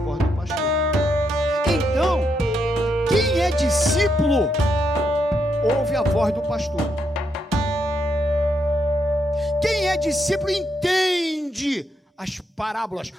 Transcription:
Already playing: A1 F3 F4
0.20 D2, frame drum, darbuka dum
0.50 D4 F5
0.57 D#4 D#5
0.93 D4 D5, darbuka dum, frame drum
1.29 D4 D5
1.64 D2 A#3 C4, riq, darbuka dum, frame drum
1.69 C5
1.75 A#4
1.80 C4 C5
2.03 riq, darbuka tek, frame drum
2.21 riq
2.39 A1 A#3 A#4
2.47 A4
2.54 A#3 A#4
2.59 darbuka ka
2.76 riq, frame drum
3.07 D4
3.12 D2 C4 C5, riq, frame drum, darbuka dum
3.50 D4 D5
3.81 F4
3.85 D#4 D#5, riq, frame drum, darbuka dum
4.06 riq
4.42 riq
4.54 D#4
4.59 D2 D4 D5, riq, darbuka dum, frame drum
4.78 riq
4.95 riq, darbuka tek, frame drum
5.14 riq, darbuka ka
5.32 A1, darbuka ka
5.53 riq
5.69 riq, darbuka tek, frame drum
6.05 D2, riq, darbuka dum, frame drum
6.43 riq, darbuka ka
6.78 riq, darbuka tek, frame drum
6.97 riq, darbuka ka
7.16 darbuka tek
7.34 riq, darbuka ka
7.52 D2 D4 D5, riq, darbuka dum, frame drum

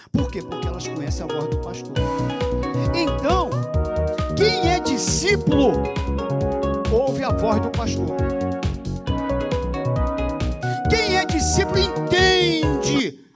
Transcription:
0.18 B2 B3 C#4 D#4 F#4 B4, kick, closed hi-hat
0.29 closed hi-hat
0.41 closed hi-hat
0.52 G#4, closed hi-hat
0.63 kick, closed hi-hat
0.74 closed hi-hat
0.85 F#4, closed hi-hat
0.96 closed hi-hat
1.07 kick, closed hi-hat
1.18 closed hi-hat
1.29 G#4 A#4, closed hi-hat
1.41 closed hi-hat
1.52 kick, closed hi-hat
1.63 closed hi-hat
1.74 closed hi-hat
1.85 closed hi-hat
1.96 B1 D#3 B3 C#4 D#4 B4, kick, closed hi-hat, crash
2.07 closed hi-hat
2.18 B1, closed hi-hat
2.30 G#4, closed hi-hat
2.40 B4, kick, snare, closed hi-hat
2.52 B1, closed hi-hat
2.63 C#4 D#4 F#4 B4 C#5, closed hi-hat
2.74 B2 C#4 D#4 B4, closed hi-hat
2.85 B1, kick, closed hi-hat
2.96 closed hi-hat
3.07 B1 G#4 C#5, closed hi-hat
3.18 closed hi-hat
3.29 B1 B4, kick, snare, closed hi-hat
3.41 closed hi-hat
3.52 B2 D#5, open hi-hat
3.63 closed hi-hat
3.74 D#2 F#3 A#3 D#4 F#4 A#4, kick, closed hi-hat
3.85 closed hi-hat
3.96 D#2, closed hi-hat
4.07 closed hi-hat
4.18 D#5, kick, snare, closed hi-hat
4.29 D#2, closed hi-hat
4.40 D#2 D#4 F#4 C#5 F#5, closed hi-hat
4.52 D#4 F#4 A#4, closed hi-hat
4.63 D#2, kick, closed hi-hat
4.74 closed hi-hat
4.85 D#3 A#4, closed hi-hat
4.96 closed hi-hat
5.07 D#2, kick, snare, closed hi-hat
5.19 closed hi-hat
5.30 D#2, open hi-hat
5.41 closed hi-hat
5.52 C#2 G#3 C#4 F#4 G#4 B4 C#5, kick, closed hi-hat
5.63 closed hi-hat
5.74 C#2, closed hi-hat
5.85 G#4, closed hi-hat
5.96 B4, kick, snare, closed hi-hat
6.07 C#2, closed hi-hat
6.18 C#4 F#4 G#4 A#4 C#5, closed hi-hat
6.30 C#3 C#4 F#4 G#4, closed hi-hat
6.41 C#2, kick, closed hi-hat
6.52 closed hi-hat
6.63 C#2 C#5, closed hi-hat
6.74 closed hi-hat
6.85 C#2, kick, snare, closed hi-hat
6.96 closed hi-hat
7.07 C#3, open hi-hat
7.18 closed hi-hat
7.29 F#1 F#3 A#3 C#4 F#4 A#4 D#5, kick, closed hi-hat
7.41 closed hi-hat
7.52 F#1 C#5, closed hi-hat
7.63 closed hi-hat
7.74 kick, snare, closed hi-hat
7.85 F#1, closed hi-hat
7.96 F#1 C#4 F#4 A#4, closed hi-hat
8.07 C#4 F#4 C#5, closed hi-hat
8.19 F#1, kick, closed hi-hat
8.30 closed hi-hat
8.41 F#2, closed hi-hat
8.52 closed hi-hat
8.63 F#1, kick, snare, closed hi-hat
8.74 closed hi-hat
8.85 F#1, open hi-hat
8.96 closed hi-hat
9.07 B1 D#3 B3 C#4 D#4 B4, kick, closed hi-hat
9.18 closed hi-hat
9.29 B1 C#5, closed hi-hat
9.41 G#4, closed hi-hat
9.51 B4, kick, snare, closed hi-hat
9.62 B1, closed hi-hat
9.74 C#4 D#4 F#4 B4 C#5, closed hi-hat
9.85 B2 C#4 D#4 B4, closed hi-hat
9.96 B1 D#5, kick, closed hi-hat
10.07 closed hi-hat
10.18 B1 G#4, closed hi-hat
10.29 closed hi-hat
10.40 B1, kick, snare, closed hi-hat
10.52 closed hi-hat
10.63 B2 F#5, open hi-hat
10.74 closed hi-hat
10.85 D#2 F#3 A#3 D#4 F#4 A#4 F#5, kick, closed hi-hat
10.96 closed hi-hat
11.07 D#2, closed hi-hat
11.18 closed hi-hat
11.29 kick, snare, closed hi-hat
11.40 D#2, closed hi-hat
11.52 D#2 D#4 F#4 A#4, closed hi-hat
11.63 D#4 F#4 A#4, closed hi-hat
11.74 D#2, kick, closed hi-hat
11.85 closed hi-hat
11.96 D#3 A#4, closed hi-hat
12.07 closed hi-hat
12.18 D#2, kick, snare, closed hi-hat
12.30 closed hi-hat
12.40 D#2, open hi-hat
12.52 closed hi-hat
12.63 C#2 G#3 C#4 F#4 G#4 B4 C#5, kick, closed hi-hat
12.74 closed hi-hat
12.85 C#2, closed hi-hat
12.96 G#4, closed hi-hat

